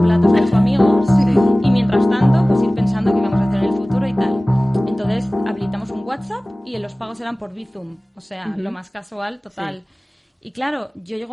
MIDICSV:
0, 0, Header, 1, 2, 480
1, 0, Start_track
1, 0, Key_signature, -4, "minor"
1, 0, Tempo, 283152
1, 1824, Time_signature, 4, 2, 24, 8
1, 19124, End_track
2, 0, Start_track
2, 0, Title_t, "Grand piano"
2, 0, Program_c, 0, 0
2, 0, Note_on_c, 0, 41, 65
2, 322, Note_off_c, 0, 41, 0
2, 393, Note_on_c, 0, 56, 47
2, 401, Note_on_c, 0, 63, 44
2, 405, Note_on_c, 0, 58, 42
2, 405, Note_on_c, 0, 65, 44
2, 413, Note_on_c, 0, 67, 46
2, 692, Note_off_c, 0, 56, 0
2, 696, Note_off_c, 0, 63, 0
2, 698, Note_off_c, 0, 58, 0
2, 698, Note_off_c, 0, 65, 0
2, 702, Note_off_c, 0, 67, 0
2, 885, Note_on_c, 0, 36, 53
2, 1285, Note_off_c, 0, 36, 0
2, 1337, Note_on_c, 0, 63, 49
2, 1339, Note_on_c, 0, 56, 56
2, 1343, Note_on_c, 0, 58, 50
2, 1348, Note_on_c, 0, 65, 45
2, 1355, Note_on_c, 0, 67, 58
2, 1644, Note_off_c, 0, 63, 0
2, 1645, Note_off_c, 0, 56, 0
2, 1647, Note_off_c, 0, 58, 0
2, 1649, Note_off_c, 0, 65, 0
2, 1653, Note_off_c, 0, 67, 0
2, 1831, Note_on_c, 0, 36, 66
2, 2237, Note_off_c, 0, 36, 0
2, 2297, Note_on_c, 0, 58, 48
2, 2299, Note_on_c, 0, 56, 48
2, 2309, Note_on_c, 0, 63, 43
2, 2312, Note_on_c, 0, 65, 45
2, 2313, Note_on_c, 0, 67, 50
2, 2604, Note_off_c, 0, 58, 0
2, 2605, Note_off_c, 0, 56, 0
2, 2610, Note_off_c, 0, 63, 0
2, 2611, Note_off_c, 0, 65, 0
2, 2612, Note_off_c, 0, 67, 0
2, 2777, Note_on_c, 0, 36, 57
2, 3190, Note_off_c, 0, 36, 0
2, 3268, Note_on_c, 0, 56, 59
2, 3270, Note_on_c, 0, 63, 48
2, 3272, Note_on_c, 0, 58, 43
2, 3275, Note_on_c, 0, 65, 48
2, 3285, Note_on_c, 0, 67, 52
2, 3569, Note_off_c, 0, 56, 0
2, 3570, Note_off_c, 0, 63, 0
2, 3571, Note_off_c, 0, 58, 0
2, 3573, Note_off_c, 0, 65, 0
2, 3578, Note_off_c, 0, 67, 0
2, 3735, Note_on_c, 0, 36, 64
2, 3749, Note_on_c, 0, 48, 63
2, 4148, Note_off_c, 0, 36, 0
2, 4156, Note_off_c, 0, 48, 0
2, 4229, Note_on_c, 0, 56, 49
2, 4231, Note_on_c, 0, 65, 43
2, 4234, Note_on_c, 0, 63, 44
2, 4236, Note_on_c, 0, 67, 49
2, 4240, Note_on_c, 0, 58, 43
2, 4529, Note_off_c, 0, 56, 0
2, 4530, Note_off_c, 0, 65, 0
2, 4532, Note_off_c, 0, 63, 0
2, 4533, Note_off_c, 0, 67, 0
2, 4535, Note_off_c, 0, 58, 0
2, 4708, Note_on_c, 0, 36, 51
2, 5115, Note_off_c, 0, 36, 0
2, 5178, Note_on_c, 0, 56, 51
2, 5179, Note_on_c, 0, 58, 50
2, 5192, Note_on_c, 0, 65, 48
2, 5195, Note_on_c, 0, 67, 58
2, 5196, Note_on_c, 0, 63, 50
2, 5484, Note_off_c, 0, 56, 0
2, 5484, Note_off_c, 0, 58, 0
2, 5491, Note_off_c, 0, 65, 0
2, 5492, Note_off_c, 0, 63, 0
2, 5492, Note_off_c, 0, 67, 0
2, 5632, Note_on_c, 0, 36, 67
2, 6055, Note_off_c, 0, 36, 0
2, 6123, Note_on_c, 0, 63, 41
2, 6125, Note_on_c, 0, 56, 43
2, 6131, Note_on_c, 0, 58, 39
2, 6138, Note_on_c, 0, 67, 46
2, 6141, Note_on_c, 0, 65, 44
2, 6436, Note_off_c, 0, 63, 0
2, 6437, Note_off_c, 0, 56, 0
2, 6440, Note_off_c, 0, 58, 0
2, 6443, Note_off_c, 0, 67, 0
2, 6445, Note_off_c, 0, 65, 0
2, 6608, Note_on_c, 0, 36, 59
2, 7024, Note_off_c, 0, 36, 0
2, 7069, Note_on_c, 0, 56, 50
2, 7076, Note_on_c, 0, 63, 45
2, 7078, Note_on_c, 0, 58, 48
2, 7085, Note_on_c, 0, 67, 60
2, 7086, Note_on_c, 0, 65, 44
2, 7388, Note_off_c, 0, 56, 0
2, 7392, Note_off_c, 0, 63, 0
2, 7393, Note_off_c, 0, 58, 0
2, 7397, Note_off_c, 0, 65, 0
2, 7397, Note_off_c, 0, 67, 0
2, 7577, Note_on_c, 0, 36, 58
2, 7583, Note_on_c, 0, 48, 61
2, 7988, Note_off_c, 0, 36, 0
2, 7992, Note_off_c, 0, 48, 0
2, 8045, Note_on_c, 0, 56, 45
2, 8046, Note_on_c, 0, 63, 46
2, 8051, Note_on_c, 0, 58, 43
2, 8055, Note_on_c, 0, 65, 41
2, 8061, Note_on_c, 0, 67, 49
2, 8356, Note_off_c, 0, 56, 0
2, 8357, Note_off_c, 0, 63, 0
2, 8359, Note_off_c, 0, 58, 0
2, 8361, Note_off_c, 0, 65, 0
2, 8364, Note_off_c, 0, 67, 0
2, 8540, Note_on_c, 0, 36, 59
2, 8949, Note_off_c, 0, 36, 0
2, 9022, Note_on_c, 0, 56, 50
2, 9026, Note_on_c, 0, 58, 44
2, 9030, Note_on_c, 0, 67, 55
2, 9038, Note_on_c, 0, 63, 45
2, 9040, Note_on_c, 0, 65, 46
2, 9325, Note_off_c, 0, 56, 0
2, 9327, Note_off_c, 0, 58, 0
2, 9329, Note_off_c, 0, 67, 0
2, 9333, Note_off_c, 0, 63, 0
2, 9333, Note_off_c, 0, 65, 0
2, 9506, Note_on_c, 0, 36, 59
2, 9913, Note_off_c, 0, 36, 0
2, 9979, Note_on_c, 0, 63, 41
2, 9980, Note_on_c, 0, 56, 41
2, 9982, Note_on_c, 0, 58, 44
2, 9987, Note_on_c, 0, 65, 38
2, 9998, Note_on_c, 0, 67, 52
2, 10283, Note_off_c, 0, 63, 0
2, 10284, Note_off_c, 0, 56, 0
2, 10284, Note_off_c, 0, 58, 0
2, 10287, Note_off_c, 0, 65, 0
2, 10292, Note_off_c, 0, 67, 0
2, 10460, Note_on_c, 0, 36, 53
2, 10869, Note_off_c, 0, 36, 0
2, 10941, Note_on_c, 0, 56, 55
2, 10946, Note_on_c, 0, 58, 46
2, 10947, Note_on_c, 0, 65, 47
2, 10950, Note_on_c, 0, 63, 52
2, 10953, Note_on_c, 0, 67, 56
2, 11244, Note_off_c, 0, 56, 0
2, 11247, Note_off_c, 0, 58, 0
2, 11247, Note_off_c, 0, 65, 0
2, 11248, Note_off_c, 0, 63, 0
2, 11250, Note_off_c, 0, 67, 0
2, 11420, Note_on_c, 0, 48, 68
2, 11430, Note_on_c, 0, 36, 60
2, 11830, Note_off_c, 0, 48, 0
2, 11835, Note_off_c, 0, 36, 0
2, 11904, Note_on_c, 0, 58, 41
2, 11904, Note_on_c, 0, 65, 44
2, 11907, Note_on_c, 0, 56, 45
2, 11911, Note_on_c, 0, 67, 57
2, 11913, Note_on_c, 0, 63, 44
2, 12205, Note_off_c, 0, 58, 0
2, 12206, Note_off_c, 0, 65, 0
2, 12207, Note_off_c, 0, 56, 0
2, 12209, Note_off_c, 0, 67, 0
2, 12210, Note_off_c, 0, 63, 0
2, 12367, Note_on_c, 0, 36, 47
2, 12783, Note_off_c, 0, 36, 0
2, 12838, Note_on_c, 0, 56, 54
2, 12841, Note_on_c, 0, 58, 52
2, 12846, Note_on_c, 0, 65, 44
2, 12851, Note_on_c, 0, 67, 58
2, 12853, Note_on_c, 0, 63, 49
2, 13153, Note_off_c, 0, 56, 0
2, 13154, Note_off_c, 0, 58, 0
2, 13157, Note_off_c, 0, 65, 0
2, 13160, Note_off_c, 0, 63, 0
2, 13160, Note_off_c, 0, 67, 0
2, 13330, Note_on_c, 0, 36, 64
2, 13745, Note_off_c, 0, 36, 0
2, 13817, Note_on_c, 0, 56, 46
2, 13822, Note_on_c, 0, 58, 40
2, 13829, Note_on_c, 0, 63, 42
2, 13833, Note_on_c, 0, 65, 40
2, 13840, Note_on_c, 0, 67, 50
2, 14123, Note_off_c, 0, 56, 0
2, 14125, Note_off_c, 0, 58, 0
2, 14128, Note_off_c, 0, 63, 0
2, 14130, Note_off_c, 0, 65, 0
2, 14134, Note_off_c, 0, 67, 0
2, 14317, Note_on_c, 0, 36, 53
2, 14719, Note_off_c, 0, 36, 0
2, 14785, Note_on_c, 0, 56, 50
2, 14790, Note_on_c, 0, 58, 44
2, 14792, Note_on_c, 0, 65, 45
2, 14798, Note_on_c, 0, 63, 47
2, 14803, Note_on_c, 0, 67, 54
2, 15087, Note_off_c, 0, 56, 0
2, 15089, Note_off_c, 0, 58, 0
2, 15091, Note_off_c, 0, 65, 0
2, 15093, Note_off_c, 0, 63, 0
2, 15096, Note_off_c, 0, 67, 0
2, 19124, End_track
0, 0, End_of_file